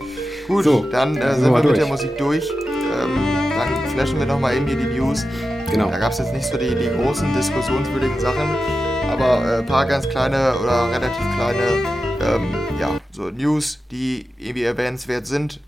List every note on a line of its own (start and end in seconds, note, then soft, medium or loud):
0.00 0.33 D4 medium
0.00 0.33 C5 medium
0.17 0.67 A#4 medium
0.51 0.84 D4 medium
0.67 0.82 G4 medium
0.83 0.98 G4 medium
1.00 1.33 G4 medium
1.16 1.50 A#3 medium
1.16 1.32 D5 medium
1.25 1.40 E5 medium
1.32 1.48 C5 medium
1.41 1.57 D5 medium
1.50 1.65 E5 medium
1.58 1.74 F5 medium
1.66 1.98 A#4 medium
1.66 1.82 C5 medium
1.75 1.90 D5 medium
1.83 1.99 E5 medium
1.92 2.07 F5 medium
1.99 2.33 F4 medium
1.99 2.15 A#4 medium
2.08 2.24 C5 medium
2.16 2.32 D5 medium
2.24 2.40 A4 medium
2.33 2.49 A#4 medium
2.42 2.57 A4 medium
2.50 2.57 F4 medium
2.50 2.65 G4 medium
2.58 2.74 F4 medium
2.67 2.98 D4 medium
2.67 2.82 A4 medium
2.75 2.91 G4 medium
2.83 2.99 F4 medium
2.83 3.17 A#4 medium
2.92 3.08 E4 medium
3.01 3.18 C4 medium
3.01 3.16 G4 medium
3.09 3.24 F4 medium
3.16 3.60 G1 medium
3.16 3.51 G3 medium
3.16 3.52 D4 loud
3.34 3.84 E5 medium
3.51 3.86 E4 loud
3.51 4.01 D5 medium
3.66 3.96 D2 medium
3.66 3.98 G4 medium
3.84 4.02 D4 medium
3.84 4.34 C5 medium
4.00 4.15 G1 medium
4.00 4.17 C4 medium
4.00 4.34 G4 medium
4.16 4.60 G1 medium
4.16 4.53 A#3 medium
4.16 4.67 A#4 medium
4.50 4.67 D4 medium
4.50 4.65 G4 medium
4.50 5.00 A4 medium
4.67 4.96 D2 medium
4.67 4.99 A#3 medium
4.67 5.17 G4 medium
4.84 5.17 A#4 medium
5.00 5.08 G1 medium
5.00 5.20 A3 medium
5.00 5.34 E5 medium
5.17 5.61 A#1 medium
5.17 5.51 A#3 medium
5.17 5.85 A#3 medium
5.42 5.58 E5 medium
5.51 5.66 F5 medium
5.60 5.75 G5 medium
5.67 5.97 F2 medium
5.67 6.01 A#4 medium
5.67 5.83 A5 medium
5.76 5.92 E5 medium
5.85 6.00 F5 medium
5.93 6.08 G5 medium
6.01 6.16 A#1 medium
6.01 6.35 A#4 medium
6.01 6.17 A5 medium
6.10 6.25 F5 medium
6.18 6.62 A#1 medium
6.18 6.34 E5 medium
6.26 6.42 D5 medium
6.35 6.50 C5 medium
6.43 6.59 D5 medium
6.51 6.59 A#4 medium
6.51 6.67 C5 medium
6.60 6.75 A#4 medium
6.68 6.97 F2 medium
6.68 7.05 A#3 medium
6.68 6.84 A4 medium
6.77 6.92 A#4 medium
6.85 7.00 A4 medium
6.85 7.18 D5 medium
6.93 7.08 G4 medium
7.01 7.09 A1 medium
7.01 7.19 D4 medium
7.01 7.16 F4 medium
7.09 7.25 E4 medium
7.17 7.62 G1 medium
7.17 7.51 G3 medium
7.17 7.54 D4 loud
7.34 7.85 E5 medium
7.51 7.70 E4 medium
7.51 8.01 D5 medium
7.68 7.97 D2 medium
7.68 8.04 D4 medium
7.68 8.00 G4 medium
7.84 8.35 C5 medium
8.01 8.16 G1 medium
8.01 8.19 F4 medium
8.01 8.35 G4 medium
8.18 8.62 G1 medium
8.18 8.38 G4 medium
8.18 8.69 A#4 medium
8.36 8.55 F4 medium
8.51 9.04 E4 loud
8.51 8.67 G4 medium
8.51 9.02 A4 medium
8.68 8.97 D2 medium
8.68 9.18 G4 medium
8.85 9.18 A#4 medium
9.02 9.09 G1 medium
9.02 9.19 D4 medium
9.02 9.35 E5 medium
9.18 9.62 A#1 loud
9.18 9.52 A#3 medium
9.18 9.66 A#3 medium
9.35 9.85 G5 medium
9.52 10.02 F5 medium
9.69 9.98 F2 medium
9.69 10.02 A#4 medium
9.86 10.36 E5 medium
10.03 10.17 A#1 medium
10.03 10.36 A#4 medium
10.19 10.63 A#1 medium
10.19 10.70 D5 medium
10.53 10.68 A#4 medium
10.53 11.03 C5 medium
10.69 10.99 F2 medium
10.69 11.00 F4 medium
10.69 11.20 A#4 medium
10.86 11.20 D5 medium
11.03 11.10 A#1 medium
11.03 11.20 E4 medium
11.03 11.36 G5 medium
11.18 11.64 G1 medium
11.18 11.53 G3 medium
11.18 11.50 F4 loud
11.37 11.87 E5 medium
11.51 11.86 G4 loud
11.51 12.03 D5 medium
11.70 11.99 D2 medium
11.70 12.02 G4 medium
11.85 12.04 F4 medium
11.85 12.37 C5 medium
12.03 12.18 G1 medium
12.03 12.19 E4 medium
12.03 12.37 G4 medium
12.19 12.64 G1 medium
12.19 12.34 D4 medium
12.19 12.70 A#4 medium
12.32 12.44 E4 medium
12.43 12.55 D4 medium
12.53 12.71 F4 medium
12.53 12.87 G4 medium
12.53 12.98 A4 medium
12.70 12.98 D2 medium
12.70 12.98 D4 medium
12.87 12.98 A#4 medium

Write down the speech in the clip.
Gut, So, dann äh, sind wir mit durch. der Musik durch. Ähm, dann flashen wir nochmal eben hier die News. Genau. Da gab es jetzt nicht so die, die großen diskussionswürdigen Sachen, aber ein äh, paar ganz kleine oder relativ kleine ähm, ja, so News, die irgendwie erwähnenswert sind.